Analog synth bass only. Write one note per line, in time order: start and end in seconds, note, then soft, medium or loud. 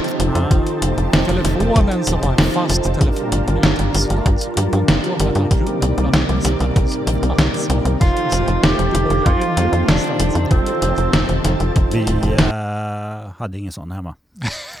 0.20 0.31 F1 loud
0.35 0.46 F2 medium
0.51 0.62 F1 loud
0.82 0.93 F1 medium
0.98 1.09 F1 medium
1.13 1.25 F1 medium
1.29 1.40 F1 medium
1.45 1.56 F1 medium
1.60 1.72 F1 medium
1.76 1.87 F1 loud
2.07 2.18 D#1 medium
2.23 2.34 F1 medium
2.38 2.50 F1 loud
2.70 2.81 F1 medium
2.85 2.96 F1 medium
3.01 3.12 G1 loud
3.32 3.43 G1 medium
3.48 3.59 G1 medium
3.63 3.75 G1 loud
3.79 3.90 G1 medium
3.95 4.06 G1 medium
4.10 4.22 G1 medium
4.26 4.37 G2 loud
4.57 4.68 G2 medium
4.73 4.84 G2 medium
4.89 5.00 G1 loud
5.20 5.31 G1 medium
5.36 5.47 G2 medium
5.51 5.62 C2 loud
5.82 5.93 C2 medium
5.98 6.09 C2 medium
6.14 6.25 C2 loud
6.29 6.40 C2 medium
6.45 6.56 C2 medium
6.60 6.72 C2 medium
6.76 6.87 C2 loud
7.07 7.18 A#1 medium
7.23 7.34 C2 medium
7.38 7.50 C2 loud
7.70 7.81 C2 loud
7.85 7.96 C2 medium
8.01 8.12 F1 loud
8.32 8.43 F1 medium
8.48 8.59 F1 medium
8.63 8.75 F1 loud
8.79 8.90 F1 medium
8.95 9.06 F1 medium
9.10 9.21 F1 medium
9.26 9.37 F2 loud
9.57 9.68 F2 medium
9.73 9.84 F2 medium
9.88 10.00 F1 loud
10.20 10.31 F1 medium
10.35 10.46 F2 medium
10.51 10.62 F1 loud
10.82 10.93 F1 medium
10.98 11.09 F1 medium
11.13 11.25 F1 medium
11.29 11.40 F1 medium
11.45 11.56 F1 medium
11.60 11.72 F1 medium
11.76 11.87 F1 loud
12.07 12.18 D#1 medium
12.23 12.34 F1 medium
12.38 12.50 F1 loud